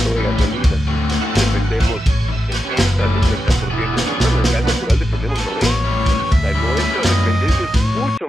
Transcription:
Already playing: fingered electric bass A1
0.17 overdriven electric guitar A2 G3 C#4 E4
0.37 tonewheel organ G4 B4, kick, snare, ride
0.51 tonewheel organ C#4 G4 B4
0.64 fingered electric bass D2, muted overdriven electric guitar stroke, kick, ride
0.87 overdriven electric guitar D3 A3 C4 F#4
1.09 tonewheel organ F#4 C5, snare, ride
1.14 tonewheel organ F#5
1.21 overdriven electric guitar D3 A3 C4 F#4, tonewheel organ E4 F#4 A4
1.35 fingered electric bass G#1, overdriven electric guitar D3 A3 C4 F#4, snare, ride
1.58 tonewheel organ F#5, muted overdriven electric guitar stroke
1.79 tonewheel organ E4 F#4 C5, kick, snare, ride
1.84 tonewheel organ E5
2.06 fingered electric bass A1, tonewheel organ C#5, kick, ride
2.28 tonewheel organ E5, muted overdriven electric guitar stroke
2.50 tonewheel organ G4 B4, snare, ride
2.55 tonewheel organ C#5
2.64 tonewheel organ C#4 G4 B4
2.77 fingered electric bass F#1, tonewheel organ B4, muted overdriven electric guitar stroke, snare, ride
2.99 overdriven electric guitar A2 G3 C#4 E4
3.03 tonewheel organ A4
3.22 tonewheel organ G4 A4 B4, kick, snare, ride
3.35 tonewheel organ C#4 G4 B4
3.48 fingered electric bass E1, tonewheel organ F#4, muted overdriven electric guitar stroke, kick, snare
3.70 overdriven electric guitar E3 B3 D4 G#4, tonewheel organ E4
3.93 tonewheel organ F#4 G#4, snare
3.97 tonewheel organ C#4
4.06 overdriven electric guitar E3 B3 D4 G#4, tonewheel organ D4 F#4 G#4
4.19 fingered electric bass B1, overdriven electric guitar E3 B3 D4 G#4, tonewheel organ B3, snare
4.42 muted overdriven electric guitar stroke, snare
4.63 tonewheel organ D4 F#4 B4
4.67 snare
4.90 fingered electric bass A1, kick, ride
5.13 muted overdriven electric guitar stroke
5.29 harmonica G#4
5.35 tonewheel organ G4 B4, harmonica A4, snare, ride
5.47 tonewheel organ C#4 G4 B4
5.61 fingered electric bass A1, harmonica C#5, muted overdriven electric guitar stroke, snare, ride
5.84 overdriven electric guitar A2 G3 C#4 E4
6.05 tonewheel organ G4 B4, kick, snare, ride
6.18 tonewheel organ C#4 G4 B4
6.32 fingered electric bass D2, harmonica E5, muted overdriven electric guitar stroke, kick, ride
6.55 overdriven electric guitar A2 G3 C#4 E4
6.76 tonewheel organ G4 A4, snare, ride
6.89 overdriven electric guitar A2 G3 C#4 E4, tonewheel organ C#4 G4 B4
7.03 fingered electric bass F#2, overdriven electric guitar A2 G3 C#4 E4, harmonica D#5, snare, ride
7.26 muted overdriven electric guitar stroke
7.47 tonewheel organ C#4 G4 C#5, kick, snare, ride
7.74 fingered electric bass A2, harmonica C#5, kick, snare, ride
7.97 muted overdriven electric guitar stroke

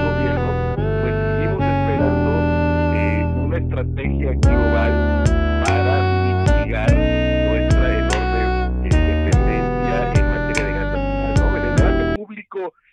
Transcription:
Already playing: analog synth bass E1, reed electric piano D3 E3 B3 F#4 G4, tenor saxophone D4
0.37 tenor saxophone B3
0.77 analog synth bass G1, tenor saxophone A3
1.59 analog synth bass F#1, tenor saxophone C#4
1.93 reed electric piano E3 B3
1.99 analog synth bass E1, tenor saxophone D4, reed electric piano D4 F#4
2.05 reed electric piano G4
4.04 analog synth bass C#2
4.39 reed electric piano D3 A3
4.43 analog synth bass D2, reed electric piano B3, tenor saxophone D4, kick, closed hi-hat
4.48 reed electric piano E4 F#4
5.26 tenor saxophone E4, kick, closed hi-hat
5.65 analog synth bass F#2, tenor saxophone F#4, finger snap, closed hi-hat
6.46 analog synth bass A1, tenor saxophone D4, kick, closed hi-hat
6.84 reed electric piano B2 B3, tenor saxophone D#4
6.88 analog synth bass B1, reed electric piano C#4, kick, closed hi-hat
6.93 reed electric piano A4 D#5
7.69 tenor saxophone E4, kick, closed hi-hat
8.10 tenor saxophone F#4, finger snap, closed hi-hat
8.91 analog synth bass D#2, tenor saxophone D#4, kick, closed hi-hat
9.28 reed electric piano E3 B3, tenor saxophone B3
9.32 analog synth bass E1, reed electric piano D3, kick, closed hi-hat
9.37 reed electric piano F#4 G4
10.15 tenor saxophone D4, kick, closed hi-hat
10.55 analog synth bass G1, finger snap, closed hi-hat
10.96 tenor saxophone C#4
11.36 analog synth bass F#1, tenor saxophone D4, kick, closed hi-hat
11.73 reed electric piano E3 B3
11.77 analog synth bass E1, reed electric piano D4, tenor saxophone E4, kick, closed hi-hat
11.81 reed electric piano F#4 G4

